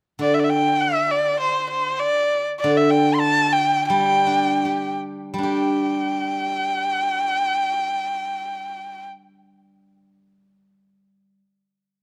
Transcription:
0.19 guzheng D3, erhu D5
0.34 erhu E5
0.39 erhu D5
0.44 erhu E5
0.50 erhu G5
0.81 erhu E5
1.11 erhu D5
1.40 erhu C5
1.70 erhu C5
1.99 erhu D5
2.59 erhu D5
2.64 guzheng D3
2.77 erhu E5
2.91 erhu G5
3.15 erhu C6
3.20 erhu A5
3.53 erhu G5
3.88 guzheng G3, erhu G5
4.27 guzheng D4
4.65 guzheng G4
5.34 guzheng G3
5.38 guzheng D4, erhu G5
5.43 guzheng G4

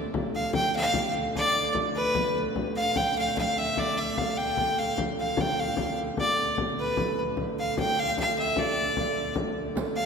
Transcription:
Already playing: hurdy-gurdy D3 A3
0.14 hurdy-gurdy D3 A3, frame drum
0.34 fiddle F5, frame drum
0.53 fiddle G5, frame drum
0.75 fiddle F5
0.94 frame drum
1.15 frame drum
1.35 fiddle D5, frame drum
1.55 frame drum
1.74 frame drum
1.95 fiddle B4
2.15 frame drum
2.36 frame drum
2.56 frame drum
2.76 fiddle F5, frame drum
2.96 fiddle G5, frame drum
3.18 fiddle F5
3.37 fiddle F5, frame drum
3.57 fiddle E5, frame drum
3.77 fiddle D5, frame drum
3.97 fiddle E5
4.17 fiddle F5, frame drum
4.37 fiddle G5, frame drum
4.57 frame drum
4.78 fiddle F5
4.97 hurdy-gurdy D3 A3, frame drum
5.18 fiddle F5, frame drum
5.37 fiddle G5, frame drum
5.59 fiddle F5
5.77 frame drum
5.98 frame drum
6.17 fiddle D5, frame drum
6.38 frame drum
6.58 frame drum
6.79 fiddle B4
6.97 frame drum
7.18 frame drum
7.37 frame drum
7.58 fiddle F5, frame drum
7.77 fiddle G5, frame drum
7.99 fiddle F5
8.17 fiddle F5, frame drum
8.39 fiddle E5
8.56 fiddle D5, frame drum
8.76 frame drum
8.97 frame drum
9.16 frame drum
9.35 frame drum
9.75 hurdy-gurdy D3 A3, riq, frame drum
9.96 fiddle F5, frame drum

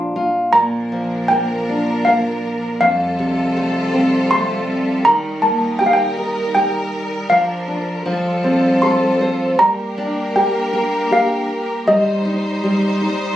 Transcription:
Already playing: nylon-string guitar A#2 F3 D4 F4, handbells C6
0.16 nylon-string guitar F4
0.53 nylon-string guitar A#2, string section F3 D4 A#4, handbells A#5
0.92 nylon-string guitar F3
1.28 nylon-string guitar A#3, handbells G5
1.69 nylon-string guitar D4
2.05 nylon-string guitar A#3, handbells F5
2.79 nylon-string guitar F2, string section G3 F4 A4, handbells F5
3.19 nylon-string guitar C3
3.57 nylon-string guitar A3
3.93 nylon-string guitar C4
4.31 nylon-string guitar A3, handbells C6
5.05 nylon-string guitar D#3, string section D#4 A#4, handbells A#5
5.42 nylon-string guitar A#3, handbells A5
5.79 nylon-string guitar G4, handbells G5
5.86 handbells F5
5.93 handbells G5
6.17 nylon-string guitar A#4
6.55 nylon-string guitar G4, handbells G5
7.30 nylon-string guitar F3, string section F3 D4, handbells F5
7.68 nylon-string guitar D4
8.06 nylon-string guitar F3, string section G3 F4 A4
8.44 nylon-string guitar C4
8.82 nylon-string guitar A4, handbells C6
9.21 nylon-string guitar C5
9.58 nylon-string guitar G3, string section A#3 G4 A#4, handbells A#5
9.98 nylon-string guitar D4
10.36 nylon-string guitar G4, handbells G5
10.73 nylon-string guitar A#4
11.11 nylon-string guitar G4, handbells F5
11.87 nylon-string guitar G3, string section G3 D#4 C5, handbells D#5
12.25 nylon-string guitar D#4
12.64 nylon-string guitar G3
13.01 nylon-string guitar D#4

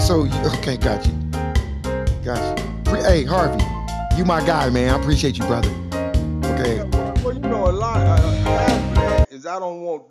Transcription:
0.03 fingered electric bass G#1, upright piano G#2, kick, closed hi-hat
0.31 upright piano C4 G#4 A#4 G5, closed hi-hat
0.53 fingered electric bass A#1, cross-stick, closed hi-hat
0.81 upright piano C4 G#4 A#4 G5, kick, closed hi-hat
1.04 fingered electric bass D#2, kick, closed hi-hat
1.33 upright piano C4 G#4 A#4 G5, closed hi-hat
1.55 fingered electric bass C#2, kick, cross-stick, closed hi-hat
1.83 fingered electric bass C2, upright piano C4 G#4 A#4 C5, closed hi-hat
2.07 fingered electric bass F1, kick, closed hi-hat
2.35 upright piano D#4 F#4 A4 F5, closed hi-hat
2.57 fingered electric bass A1, cross-stick, closed hi-hat
2.85 upright piano D#4 F#4 A4 D#5, kick, closed hi-hat
3.09 fingered electric bass C2, kick, closed hi-hat
3.36 upright piano D#4 F#4 A4 F5, closed hi-hat
3.59 fingered electric bass A1, upright piano A5, kick, cross-stick, closed hi-hat
3.74 upright piano C6
3.87 upright piano F5 A5, closed hi-hat
3.99 upright piano F5
4.10 fingered electric bass A#1, upright piano A#2, kick, closed hi-hat
4.38 upright piano C#4 A#4 C5 G#5, closed hi-hat
4.60 fingered electric bass C#2, cross-stick, closed hi-hat
4.89 upright piano C#4 A#4 C5 A#5, kick, closed hi-hat
5.02 cross-stick
5.12 fingered electric bass F2, kick, closed hi-hat
5.40 upright piano C#4 A#4 C5 G5, closed hi-hat
5.63 fingered electric bass F2, kick, cross-stick, closed hi-hat
5.91 upright piano C#4 A#4 C5 D#5, closed hi-hat
6.14 fingered electric bass D#2, upright piano D#3, kick, closed hi-hat
6.42 upright piano C#4 G4 C5 F5, closed hi-hat
6.65 fingered electric bass C2, cross-stick, closed hi-hat
6.92 upright piano C#4 G4 C5 F5, kick, cross-stick, closed hi-hat
7.05 cross-stick
7.16 fingered electric bass A#1, kick, snare
7.43 upright piano C#4 G4 C5 F5, high tom
7.66 fingered electric bass F1, kick
7.81 mid tom
7.94 fingered electric bass G1, upright piano C#4 G4 C5 F5, floor tom
8.06 floor tom
8.17 fingered electric bass G#1, upright piano G#2, kick, crash
8.45 upright piano D#4 G#4 A#4 C5 G5, ride
8.57 upright piano D#4 G#4 A#4 C5 G5
8.67 fingered electric bass C2, snare, ride
8.95 upright piano D#4 G#4 A#4 C5 A#5, kick, ride
9.07 upright piano D#4 G#4 A#4 C5 D#5, snare
9.18 fingered electric bass D#2, kick, ride

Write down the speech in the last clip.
So you okay? Got you. Got you. Pre- hey, Harvey, you my guy, man. I appreciate you, brother. Okay. Yeah, well, well, you know, a lot, uh, half of that is I don't want